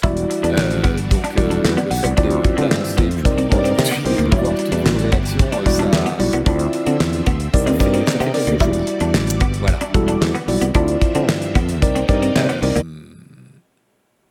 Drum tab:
HH |xxxx-xxxxxxx-xox|xxxx-xxxxxxx-xox|xxxx-xxxxxxx-xox|xxxx-xxxxxxx-xox|
CP |----x-------x---|----x-------x---|----x-------x---|----x-------x---|
SD |----o-------o---|----o-------o---|----o-------o---|----o-------o---|
BD |o-----o-o-o-----|o-o---o-o-o-----|o-----o-o-o-----|o-----o-o-o-----|

HH |xxxx-xxxxxxx-xox|xxxx-xxxxxxx-xox|
CP |----x-------x---|----x-------x---|
SD |----o-------o---|----o-------o---|
BD |o-----o-o-o-----|o-o---o-o-o-----|